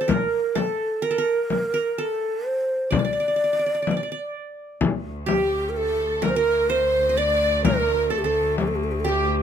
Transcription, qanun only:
0.00 0.14 A4 medium
0.00 0.27 C5 medium
0.00 0.27 D5 medium
0.08 0.61 A#4 medium
0.55 1.08 A4 medium
1.02 1.17 A#4 medium
1.11 1.24 A4 medium
1.18 1.73 A#4 medium
1.74 2.04 A#4 medium
1.98 3.15 A4 medium
2.91 2.99 D5 medium
2.99 3.04 D5 soft
3.05 3.12 D5 medium
3.13 3.20 D5 soft
3.20 3.27 D5 soft
3.28 3.36 D5 soft
3.36 3.44 D5 soft
3.44 3.52 D5 soft
3.53 3.59 D5 soft
3.59 3.66 D5 soft
3.66 3.74 D5 soft
3.75 3.82 D5 soft
3.82 3.91 D5 soft
3.91 3.96 D5 soft
3.97 4.03 D5 soft
4.03 4.11 D5 soft
4.12 5.10 D5 medium
5.26 6.52 G4 medium
6.22 6.36 A#4 medium
6.36 7.49 A#4 medium
6.70 7.75 C5 medium
7.09 7.23 D#5 medium
7.17 8.16 D5 medium
7.65 8.16 A#4 medium
8.10 8.24 A4 medium
8.24 9.41 A4 medium
9.04 9.42 G4 medium

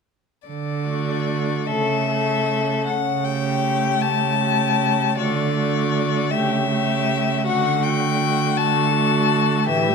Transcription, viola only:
0.87 1.67 A3 soft
1.69 2.08 A3 soft
2.09 2.86 A3 soft
3.26 4.39 A3 soft
4.41 5.17 A3 soft
5.19 5.56 A3 soft
5.56 6.31 A3 soft
6.33 6.70 A3 soft
6.71 7.45 A3 soft
7.47 7.83 A3 soft
7.84 8.93 A3 soft
8.95 9.67 A3 soft
9.69 9.90 E3 soft
9.89 9.94 G3 soft

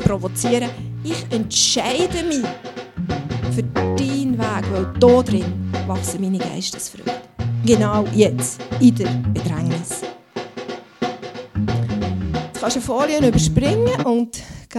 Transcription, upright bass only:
0.00 0.10 D2 medium
0.11 0.74 A#1 medium
0.77 1.40 A#1 medium
1.43 2.06 F1 medium
2.97 3.09 F3 medium
3.09 3.29 C#3 medium
3.29 3.41 A#2 medium
3.42 3.62 B2 medium
3.63 3.76 D#2 medium
3.76 3.95 F#2 medium
3.96 4.09 A#2 medium
4.09 4.28 B2 medium
4.29 4.41 A#2 medium
4.42 4.62 G#2 medium
4.62 4.75 F#2 medium
4.75 4.94 F2 medium
4.95 5.07 F#2 medium
5.07 5.27 F2 medium
5.27 5.40 G#2 loud
5.41 6.03 F#2 medium
7.39 7.69 A#2 medium
7.71 7.91 B2 medium
7.92 8.04 G#2 medium
8.05 8.24 A#2 medium
8.25 8.37 B2 medium
8.71 9.01 A#2 medium
9.04 9.23 B2 medium
9.24 9.35 G#2 medium
9.36 9.56 A#2 medium
9.56 9.64 B2 medium
11.55 11.67 G#2 medium
11.68 11.88 A#2 loud
11.88 12.00 G#2 medium
12.01 12.20 F#2 medium
12.21 12.28 D#2 medium
13.20 13.32 D3 medium
13.33 13.52 D#3 medium
13.53 13.64 F#2 soft
13.65 13.85 A2 medium
13.86 13.99 C#3 medium
13.99 14.04 D3 loud

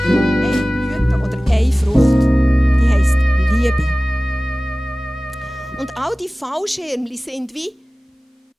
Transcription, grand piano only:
0.04 1.92 F3 soft
0.08 1.94 G3 soft
0.08 1.95 B3 soft
0.13 1.97 D4 soft
0.13 1.98 G4 soft
1.94 6.20 C3 medium
1.94 6.22 A#3 soft
1.94 6.21 C4 soft
1.94 6.22 D#4 soft
1.94 6.23 A#4 medium

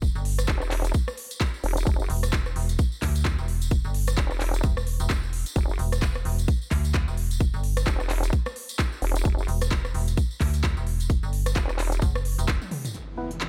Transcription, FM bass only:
0.00 0.13 E1 medium
0.15 0.47 G1 loud
2.10 2.54 E1 medium
2.56 2.77 E1 loud
3.02 3.36 D2 loud
3.39 3.83 E1 medium
3.85 4.16 G1 loud
4.64 4.98 E1 loud
5.00 5.44 E1 medium
5.79 6.24 E1 loud
6.25 6.47 E1 loud
6.71 7.06 D2 loud
7.08 7.52 E1 medium
7.54 7.85 G1 loud
9.48 9.93 E1 medium
9.94 10.16 E1 loud
10.41 10.75 D2 medium
10.77 11.21 E1 loud
11.23 11.54 G1 loud
12.02 12.36 F#1 medium
12.39 12.59 E1 medium

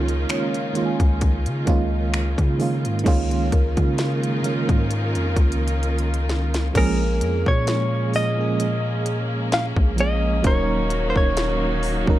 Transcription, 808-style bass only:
0.00 0.25 C#2 loud
1.00 1.48 C#2 loud
1.47 1.67 C#3 loud
1.67 2.36 C#2 loud
2.38 2.87 C#3 loud
2.85 3.05 G#2 loud
3.06 3.50 C#2 loud
3.52 3.76 C#2 loud
3.77 4.66 C#3 medium
4.69 5.17 G#2 loud
5.16 5.36 F2 loud
5.36 6.71 C#2 loud
6.75 7.23 A#1 loud
7.21 7.45 F2 loud
7.46 9.73 A#2 loud
9.77 10.41 A#1 loud
10.44 11.13 D#1 loud
11.16 12.04 D#1 loud
12.08 12.19 D#1 loud

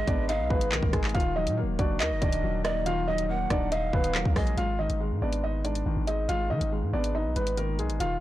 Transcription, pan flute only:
0.00 0.26 D#5 medium
0.29 0.69 F5 medium
2.00 2.61 D#5 loud
2.64 2.85 D5 medium
3.08 3.28 D#5 medium
3.29 3.69 F#5 medium
3.72 4.32 F5 medium
4.37 4.57 D#5 medium

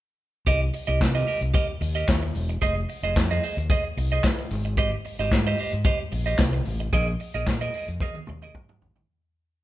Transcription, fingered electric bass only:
0.47 0.67 C2 loud
0.88 0.98 C2 medium
1.01 1.21 C3 medium
1.41 1.51 C2 medium
1.81 2.02 D#2 medium
2.09 2.29 D#2 medium
2.35 2.56 E1 loud
2.62 2.82 F1 loud
3.03 3.13 F1 medium
3.17 3.37 F2 loud
3.57 3.67 D#2 medium
3.97 4.17 C2 medium
4.51 4.92 G#1 loud
5.19 5.29 G#1 medium
5.32 5.52 G#2 medium
5.73 5.83 G#2 medium
6.12 6.33 A#1 medium
6.39 6.59 C2 loud
6.67 6.87 A1 medium
6.93 7.13 A#1 loud
7.34 7.44 A#1 medium
7.47 7.67 A#2 loud
7.88 7.98 F2 medium
8.28 8.48 D#2 medium
8.82 9.02 A1 medium

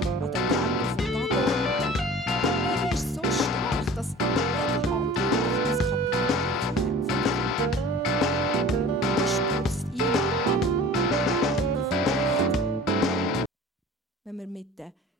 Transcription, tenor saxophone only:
0.05 0.19 F3 medium
0.20 0.38 D3 medium
0.36 0.90 B2 medium
4.21 4.36 G3 medium
4.37 4.56 A#3 medium
4.54 4.84 D4 medium
4.86 5.16 F4 medium
5.19 5.33 G4 medium
5.34 5.54 A#4 medium
5.52 6.91 B4 loud
7.59 7.74 A#3 medium
7.76 8.68 D4 medium
8.72 8.86 A#3 medium
8.88 9.04 D4 medium
9.02 9.18 G3 medium
9.19 9.65 G3 medium
10.00 10.16 A#4 loud
10.15 10.30 G4 medium
10.31 10.46 A#4 medium
10.48 10.65 G4 medium
10.63 10.81 F4 medium
10.80 10.94 G4 medium
10.95 11.10 F4 medium
11.11 11.29 D4 medium
11.28 11.45 F4 medium
11.43 11.61 D4 medium
11.60 11.76 C#4 medium
11.75 11.92 C4 medium
11.91 12.06 D4 medium
12.06 13.00 D4 loud

